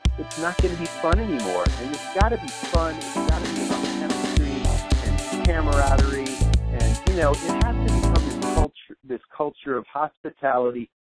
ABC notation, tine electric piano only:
X:1
M:4/4
L:1/16
Q:"Swing 16ths" 1/4=111
K:Em
V:1 name="Tine electric piano"
z16 | z6 z [G,B,^CE]3 [G,B,CE] [G,B,CE]3 [G,B,DF]2- | [G,B,DF]2 z4 z [G,B,DF] z4 [G,B,DF] z3 | z6 z [G,B,^CE]3 [G,B,CE] [G,B,CE]3 [G,B,DF]2 |]